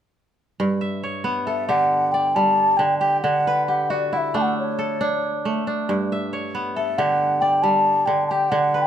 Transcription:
0, 0, Header, 1, 3, 480
1, 0, Start_track
1, 0, Tempo, 439883
1, 657, Time_signature, 12, 3, 24, 8
1, 9678, End_track
2, 0, Start_track
2, 0, Title_t, "Flute"
2, 0, Program_c, 0, 73
2, 1593, Note_on_c, 0, 76, 83
2, 1828, Note_off_c, 0, 76, 0
2, 1849, Note_on_c, 0, 78, 91
2, 2312, Note_on_c, 0, 79, 85
2, 2329, Note_off_c, 0, 78, 0
2, 2567, Note_on_c, 0, 81, 97
2, 2583, Note_off_c, 0, 79, 0
2, 3023, Note_on_c, 0, 79, 84
2, 3039, Note_off_c, 0, 81, 0
2, 3257, Note_off_c, 0, 79, 0
2, 3263, Note_on_c, 0, 79, 81
2, 3502, Note_off_c, 0, 79, 0
2, 3513, Note_on_c, 0, 78, 88
2, 3970, Note_off_c, 0, 78, 0
2, 4012, Note_on_c, 0, 78, 76
2, 4261, Note_on_c, 0, 74, 74
2, 4277, Note_off_c, 0, 78, 0
2, 4509, Note_on_c, 0, 78, 71
2, 4526, Note_off_c, 0, 74, 0
2, 4557, Note_on_c, 0, 76, 77
2, 4568, Note_off_c, 0, 78, 0
2, 4767, Note_on_c, 0, 81, 72
2, 4784, Note_off_c, 0, 76, 0
2, 4822, Note_on_c, 0, 78, 78
2, 4833, Note_off_c, 0, 81, 0
2, 4992, Note_off_c, 0, 78, 0
2, 5007, Note_on_c, 0, 73, 75
2, 6147, Note_off_c, 0, 73, 0
2, 7382, Note_on_c, 0, 76, 89
2, 7616, Note_on_c, 0, 78, 96
2, 7633, Note_off_c, 0, 76, 0
2, 8085, Note_on_c, 0, 79, 88
2, 8101, Note_off_c, 0, 78, 0
2, 8321, Note_on_c, 0, 81, 94
2, 8338, Note_off_c, 0, 79, 0
2, 8792, Note_on_c, 0, 79, 81
2, 8808, Note_off_c, 0, 81, 0
2, 9021, Note_off_c, 0, 79, 0
2, 9028, Note_on_c, 0, 81, 75
2, 9068, Note_on_c, 0, 79, 82
2, 9079, Note_off_c, 0, 81, 0
2, 9270, Note_on_c, 0, 78, 93
2, 9286, Note_off_c, 0, 79, 0
2, 9624, Note_on_c, 0, 79, 77
2, 9640, Note_off_c, 0, 78, 0
2, 9678, Note_off_c, 0, 79, 0
2, 9678, End_track
3, 0, Start_track
3, 0, Title_t, "Kora"
3, 0, Program_c, 1, 46
3, 652, Note_on_c, 1, 43, 67
3, 884, Note_on_c, 1, 76, 56
3, 1129, Note_on_c, 1, 73, 56
3, 1354, Note_on_c, 1, 59, 69
3, 1601, Note_on_c, 1, 69, 55
3, 1839, Note_on_c, 1, 67, 55
3, 1841, Note_on_c, 1, 50, 68
3, 1906, Note_off_c, 1, 73, 0
3, 2012, Note_off_c, 1, 76, 0
3, 2333, Note_on_c, 1, 74, 60
3, 2574, Note_on_c, 1, 55, 68
3, 3031, Note_off_c, 1, 50, 0
3, 3039, Note_off_c, 1, 69, 0
3, 3044, Note_on_c, 1, 50, 66
3, 3112, Note_off_c, 1, 55, 0
3, 3205, Note_off_c, 1, 43, 0
3, 3278, Note_off_c, 1, 67, 0
3, 3282, Note_on_c, 1, 67, 59
3, 3388, Note_off_c, 1, 59, 0
3, 3519, Note_off_c, 1, 50, 0
3, 3532, Note_on_c, 1, 50, 73
3, 3542, Note_off_c, 1, 74, 0
3, 3789, Note_on_c, 1, 71, 60
3, 4014, Note_off_c, 1, 67, 0
3, 4018, Note_on_c, 1, 67, 52
3, 4256, Note_on_c, 1, 66, 67
3, 4502, Note_on_c, 1, 64, 61
3, 4738, Note_on_c, 1, 62, 57
3, 4740, Note_on_c, 1, 57, 65
3, 5130, Note_off_c, 1, 71, 0
3, 5222, Note_on_c, 1, 69, 63
3, 5459, Note_off_c, 1, 62, 0
3, 5464, Note_on_c, 1, 62, 71
3, 5559, Note_off_c, 1, 67, 0
3, 5852, Note_off_c, 1, 66, 0
3, 5946, Note_off_c, 1, 57, 0
3, 5951, Note_on_c, 1, 57, 67
3, 6086, Note_off_c, 1, 50, 0
3, 6184, Note_off_c, 1, 62, 0
3, 6188, Note_on_c, 1, 62, 57
3, 6212, Note_off_c, 1, 64, 0
3, 6428, Note_on_c, 1, 43, 71
3, 6660, Note_off_c, 1, 69, 0
3, 6680, Note_on_c, 1, 76, 59
3, 6906, Note_on_c, 1, 73, 54
3, 6971, Note_off_c, 1, 62, 0
3, 7143, Note_on_c, 1, 59, 64
3, 7381, Note_on_c, 1, 69, 58
3, 7620, Note_on_c, 1, 50, 75
3, 7621, Note_on_c, 1, 67, 61
3, 7685, Note_off_c, 1, 73, 0
3, 7808, Note_off_c, 1, 76, 0
3, 8093, Note_on_c, 1, 74, 57
3, 8130, Note_off_c, 1, 57, 0
3, 8331, Note_on_c, 1, 55, 71
3, 8796, Note_off_c, 1, 50, 0
3, 8810, Note_on_c, 1, 50, 65
3, 8819, Note_off_c, 1, 69, 0
3, 8868, Note_off_c, 1, 55, 0
3, 8981, Note_off_c, 1, 43, 0
3, 9061, Note_off_c, 1, 67, 0
3, 9066, Note_on_c, 1, 67, 56
3, 9177, Note_off_c, 1, 59, 0
3, 9280, Note_off_c, 1, 50, 0
3, 9293, Note_on_c, 1, 50, 76
3, 9302, Note_off_c, 1, 74, 0
3, 9540, Note_on_c, 1, 71, 60
3, 9678, Note_off_c, 1, 50, 0
3, 9678, Note_off_c, 1, 67, 0
3, 9678, Note_off_c, 1, 71, 0
3, 9678, End_track
0, 0, End_of_file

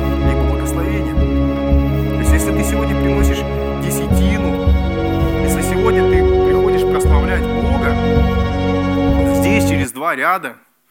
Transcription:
0, 0, Header, 1, 8, 480
1, 0, Start_track
1, 0, Tempo, 738007
1, 754, Time_signature, 4, 2, 24, 8
1, 6409, End_track
2, 0, Start_track
2, 0, Title_t, "Violin section"
2, 0, Program_c, 0, 48
2, 0, Note_on_c, 0, 76, 44
2, 733, Note_off_c, 0, 76, 0
2, 760, Note_on_c, 0, 76, 44
2, 2651, Note_off_c, 0, 76, 0
2, 2675, Note_on_c, 0, 78, 53
2, 4567, Note_off_c, 0, 78, 0
2, 4585, Note_on_c, 0, 78, 58
2, 6409, Note_off_c, 0, 78, 0
2, 6409, End_track
3, 0, Start_track
3, 0, Title_t, "Violin section"
3, 0, Program_c, 1, 48
3, 0, Note_on_c, 1, 73, 54
3, 732, Note_off_c, 1, 73, 0
3, 762, Note_on_c, 1, 73, 53
3, 2651, Note_off_c, 1, 73, 0
3, 2679, Note_on_c, 1, 73, 55
3, 4569, Note_off_c, 1, 73, 0
3, 4596, Note_on_c, 1, 73, 67
3, 6409, Note_off_c, 1, 73, 0
3, 6409, End_track
4, 0, Start_track
4, 0, Title_t, "Viola section"
4, 0, Program_c, 2, 48
4, 0, Note_on_c, 2, 68, 52
4, 729, Note_off_c, 2, 68, 0
4, 757, Note_on_c, 2, 68, 48
4, 2649, Note_off_c, 2, 68, 0
4, 2670, Note_on_c, 2, 70, 57
4, 4564, Note_off_c, 2, 70, 0
4, 4590, Note_on_c, 2, 70, 66
4, 6409, Note_off_c, 2, 70, 0
4, 6409, End_track
5, 0, Start_track
5, 0, Title_t, "French horn section"
5, 0, Program_c, 3, 60
5, 0, Note_on_c, 3, 64, 59
5, 274, Note_on_c, 3, 63, 73
5, 279, Note_off_c, 3, 64, 0
5, 754, Note_off_c, 3, 63, 0
5, 764, Note_on_c, 3, 61, 65
5, 1230, Note_off_c, 3, 61, 0
5, 1230, Note_on_c, 3, 63, 65
5, 1712, Note_off_c, 3, 63, 0
5, 1719, Note_on_c, 3, 61, 65
5, 2187, Note_off_c, 3, 61, 0
5, 2188, Note_on_c, 3, 56, 68
5, 2661, Note_off_c, 3, 56, 0
5, 2670, Note_on_c, 3, 61, 61
5, 3044, Note_off_c, 3, 61, 0
5, 3154, Note_on_c, 3, 64, 65
5, 3624, Note_off_c, 3, 64, 0
5, 3634, Note_on_c, 3, 66, 74
5, 4593, Note_off_c, 3, 66, 0
5, 4605, Note_on_c, 3, 58, 75
5, 5539, Note_off_c, 3, 58, 0
5, 5551, Note_on_c, 3, 61, 87
5, 6409, Note_off_c, 3, 61, 0
5, 6409, End_track
6, 0, Start_track
6, 0, Title_t, "Cello section"
6, 0, Program_c, 4, 48
6, 0, Note_on_c, 4, 49, 43
6, 731, Note_off_c, 4, 49, 0
6, 762, Note_on_c, 4, 49, 44
6, 2652, Note_off_c, 4, 49, 0
6, 2675, Note_on_c, 4, 42, 51
6, 4583, Note_off_c, 4, 42, 0
6, 4591, Note_on_c, 4, 42, 55
6, 6409, Note_off_c, 4, 42, 0
6, 6409, End_track
7, 0, Start_track
7, 0, Title_t, "Double bass section"
7, 0, Program_c, 5, 48
7, 0, Note_on_c, 5, 37, 46
7, 726, Note_off_c, 5, 37, 0
7, 755, Note_on_c, 5, 37, 52
7, 2648, Note_off_c, 5, 37, 0
7, 2670, Note_on_c, 5, 30, 52
7, 4586, Note_off_c, 5, 30, 0
7, 4594, Note_on_c, 5, 30, 50
7, 6409, Note_off_c, 5, 30, 0
7, 6409, End_track
8, 0, Start_track
8, 0, Title_t, "Taiko and cinematic ensemble drums"
8, 158, Note_on_c, 9, 41, 62
8, 223, Note_off_c, 9, 41, 0
8, 758, Note_on_c, 9, 41, 78
8, 823, Note_off_c, 9, 41, 0
8, 1119, Note_on_c, 9, 41, 65
8, 1184, Note_off_c, 9, 41, 0
8, 1477, Note_on_c, 9, 41, 67
8, 1542, Note_off_c, 9, 41, 0
8, 2077, Note_on_c, 9, 41, 72
8, 2142, Note_off_c, 9, 41, 0
8, 2675, Note_on_c, 9, 41, 78
8, 2740, Note_off_c, 9, 41, 0
8, 3034, Note_on_c, 9, 41, 64
8, 3099, Note_off_c, 9, 41, 0
8, 3390, Note_on_c, 9, 41, 69
8, 3455, Note_off_c, 9, 41, 0
8, 3990, Note_on_c, 9, 41, 70
8, 4056, Note_off_c, 9, 41, 0
8, 4587, Note_on_c, 9, 41, 82
8, 4652, Note_off_c, 9, 41, 0
8, 4951, Note_on_c, 9, 41, 69
8, 5016, Note_off_c, 9, 41, 0
8, 5310, Note_on_c, 9, 41, 79
8, 5375, Note_off_c, 9, 41, 0
8, 5909, Note_on_c, 9, 41, 69
8, 5974, Note_off_c, 9, 41, 0
8, 6409, End_track
0, 0, End_of_file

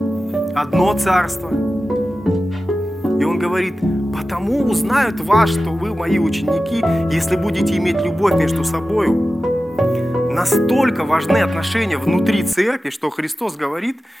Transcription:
0, 0, Header, 1, 2, 480
1, 0, Start_track
1, 0, Key_signature, 3, "minor"
1, 0, Tempo, 772201
1, 1427, Time_signature, 4, 2, 24, 8
1, 2379, Tempo, 754717
1, 4299, Tempo, 734394
1, 6699, Tempo, 769231
1, 7953, End_track
2, 0, Start_track
2, 0, Title_t, "Felt piano"
2, 0, Program_c, 0, 0
2, 0, Control_c, 0, 64, 127
2, 0, Note_on_c, 0, 42, 42
2, 0, Note_on_c, 0, 57, 31
2, 0, Note_on_c, 0, 61, 35
2, 0, Note_on_c, 0, 73, 55
2, 208, Note_off_c, 0, 73, 0
2, 210, Note_on_c, 0, 74, 55
2, 424, Note_off_c, 0, 57, 0
2, 425, Note_off_c, 0, 61, 0
2, 454, Note_off_c, 0, 74, 0
2, 454, Note_on_c, 0, 73, 53
2, 459, Note_on_c, 0, 37, 35
2, 931, Note_off_c, 0, 37, 0
2, 940, Note_on_c, 0, 57, 36
2, 951, Note_on_c, 0, 61, 40
2, 1180, Note_on_c, 0, 71, 54
2, 1186, Note_off_c, 0, 73, 0
2, 1399, Note_off_c, 0, 57, 0
2, 1404, Note_on_c, 0, 69, 57
2, 1405, Note_off_c, 0, 61, 0
2, 1406, Note_off_c, 0, 42, 0
2, 1406, Note_on_c, 0, 42, 43
2, 1423, Note_off_c, 0, 71, 0
2, 1436, Control_c, 0, 64, 0
2, 1551, Control_c, 0, 64, 127
2, 1654, Note_off_c, 0, 69, 0
2, 1670, Note_on_c, 0, 68, 48
2, 1880, Note_off_c, 0, 42, 0
2, 1889, Note_on_c, 0, 61, 37
2, 1893, Note_on_c, 0, 66, 52
2, 1894, Note_on_c, 0, 57, 30
2, 1907, Note_off_c, 0, 68, 0
2, 2345, Note_off_c, 0, 61, 0
2, 2347, Note_off_c, 0, 57, 0
2, 2376, Note_on_c, 0, 37, 34
2, 2843, Note_off_c, 0, 37, 0
2, 2868, Note_on_c, 0, 57, 36
2, 2873, Note_on_c, 0, 61, 36
2, 3312, Note_off_c, 0, 57, 0
2, 3315, Note_off_c, 0, 61, 0
2, 3326, Note_off_c, 0, 66, 0
2, 3333, Note_on_c, 0, 68, 59
2, 3334, Note_on_c, 0, 40, 50
2, 3342, Control_c, 0, 64, 0
2, 3454, Control_c, 0, 64, 127
2, 3798, Note_off_c, 0, 40, 0
2, 3820, Note_on_c, 0, 56, 36
2, 3826, Note_on_c, 0, 64, 34
2, 3828, Note_on_c, 0, 61, 35
2, 4055, Note_off_c, 0, 68, 0
2, 4065, Note_on_c, 0, 73, 54
2, 4275, Note_off_c, 0, 56, 0
2, 4278, Note_off_c, 0, 64, 0
2, 4279, Note_off_c, 0, 61, 0
2, 4290, Note_on_c, 0, 76, 64
2, 4295, Note_on_c, 0, 40, 43
2, 4301, Note_off_c, 0, 73, 0
2, 4765, Note_off_c, 0, 40, 0
2, 4783, Note_on_c, 0, 56, 35
2, 4785, Note_on_c, 0, 61, 34
2, 4789, Note_on_c, 0, 64, 36
2, 5015, Note_off_c, 0, 76, 0
2, 5017, Note_on_c, 0, 74, 57
2, 5232, Note_off_c, 0, 56, 0
2, 5233, Note_off_c, 0, 61, 0
2, 5235, Note_off_c, 0, 64, 0
2, 5255, Note_on_c, 0, 40, 56
2, 5256, Note_off_c, 0, 74, 0
2, 5257, Note_on_c, 0, 73, 69
2, 5268, Control_c, 0, 64, 0
2, 5371, Control_c, 0, 64, 127
2, 5719, Note_off_c, 0, 40, 0
2, 5748, Note_on_c, 0, 56, 38
2, 5752, Note_on_c, 0, 64, 39
2, 5753, Note_on_c, 0, 59, 41
2, 5975, Note_off_c, 0, 73, 0
2, 5991, Note_on_c, 0, 71, 67
2, 6196, Note_off_c, 0, 56, 0
2, 6198, Note_off_c, 0, 59, 0
2, 6198, Note_off_c, 0, 64, 0
2, 6220, Note_on_c, 0, 73, 70
2, 6223, Note_off_c, 0, 71, 0
2, 6229, Note_on_c, 0, 47, 43
2, 6454, Note_on_c, 0, 71, 67
2, 6457, Note_off_c, 0, 73, 0
2, 6688, Note_off_c, 0, 47, 0
2, 6695, Note_off_c, 0, 71, 0
2, 6699, Note_on_c, 0, 68, 78
2, 6707, Note_on_c, 0, 56, 38
2, 6707, Note_on_c, 0, 59, 44
2, 6712, Note_on_c, 0, 64, 46
2, 7162, Note_off_c, 0, 56, 0
2, 7162, Note_off_c, 0, 59, 0
2, 7165, Note_off_c, 0, 64, 0
2, 7183, Note_off_c, 0, 68, 0
2, 7187, Note_on_c, 0, 73, 88
2, 7190, Note_on_c, 0, 42, 59
2, 7193, Control_c, 0, 64, 0
2, 7280, Control_c, 0, 64, 127
2, 7640, Note_off_c, 0, 42, 0
2, 7661, Note_on_c, 0, 54, 42
2, 7665, Note_on_c, 0, 57, 39
2, 7672, Note_on_c, 0, 61, 44
2, 7953, Note_off_c, 0, 54, 0
2, 7953, Note_off_c, 0, 57, 0
2, 7953, Note_off_c, 0, 61, 0
2, 7953, Note_off_c, 0, 73, 0
2, 7953, End_track
0, 0, End_of_file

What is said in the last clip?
одно царство. И он говорит, потому узнают вас, что вы мои ученики, если будете иметь любовь между собою. Настолько важны отношения внутри церкви, что Христос говорит